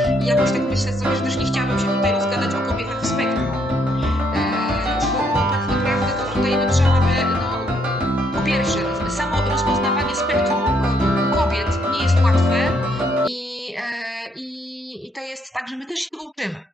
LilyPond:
<<
  \new Staff \with { instrumentName = "Mandolin" } { \time 4/4 \key c \major \tempo 4 = 181 r4 <c' e' c'' g''>8 r4. <c' e' c'' g''>8 r8 | r4. d''8 g''4 r4 | r4. e''8 a''4 r4 | r4 g''8 e''8 f''8 fis''8 g''8 a''8 |
b''8 a''8 g''8 f''8 g''8 b'8 d''8 g''8 | a''8 b''8 g''8 e''8 f''8 a'8 c''8 f''8 | e''4. c''4. r4 | g''8 a''8 b''8 c'''8 b''8 d''8 f''8 a''8 |
g''8 f''8 e''8 d''8 e''8 g'8 c''8 e''8 | f''8 e''8 d''8 des''8 c''8 des''8 d''8 e''8 | }
  \new Staff \with { instrumentName = "Resonator guitar played with a steel bar" } { \time 4/4 \key c \major e''8 d''8 c''8 c''4. r4 | r1 | r1 | r1 |
r1 | r1 | r1 | r1 |
r1 | r1 | }
  \new Staff \with { instrumentName = "Five-string banjo" } { \time 4/4 \key c \major r4 <g c' e'>8 r4. <g c' e'>8 r8 | e'8 g'8 g8 g'8 e'8 g8 e'8 g8 | e'8 c'8 a8 c'8 a8 c'8 e'8 a8 | a8 d'8 d'8 a8 d'8 d'8 g'8 d'8 |
g4 b8 g8 d'8 b8 g'8 d'8 | c'8 f'8 g'8 a8 g'8 c'8 f'8 g'8 | e'8 g'8 g8 g'8 e'8 g8 e'8 g8 | d'8 b8 g8 b8 g8 b8 d'8 g8 |
e'8 g'8 g8 g'8 e'8 g8 e'8 g8 | f'8 c'8 a8 c'8 a8 c'8 f'8 a8 | }
  \new Staff \with { instrumentName = "Steel-string acoustic guitar" } { \clef bass \time 4/4 \key c \major << { r4 <e g c' e'>8 <c' e'>8 r4 <e g c' e'>8 <c' e'>8 | r4 <e g c' e'>4 r4 <e g c' e'>4 | r4 <e a c' e'>4 r2 | r4 <d a d' f'>4 r4 <d a d' f'>8 <d' f'>8 |
r4 <d g b g'>4 r4 <d g b g'>4 | r4 <f a c' f'>4 r2 | r4 <e g c' e'>4 r2 | r4 <g b f'>4 r4 <g b f'>4 |
r4 <e g c' e'>4 r2 | r4 <f a c' f'>4 r2 | } \\ { c2 g,2 | c2 g,2 | a,2 b,4 c4 | d2 a,2 |
g,2 d2 | f,2 a,4 b,4 | c2 e4 f4 | g2 d2 |
c2 a,4 g,4 | f,2 b,4 c4 | } >> }
  \new Staff \with { instrumentName = "Upright bass" } { \clef bass \time 4/4 \key c \major c,2 g,,2 | c,2 g,2 | a,,2 b,,4 c,4 | d,2 a,,2 |
g,,4 b,,4 a,,4 g,,4 | f,,2 a,,4 b,,4 | c,4 c,4 b,,4 a,,4 | g,,2 d,2 |
c,2 d,4 e,4 | f,2 c,2 | }
>>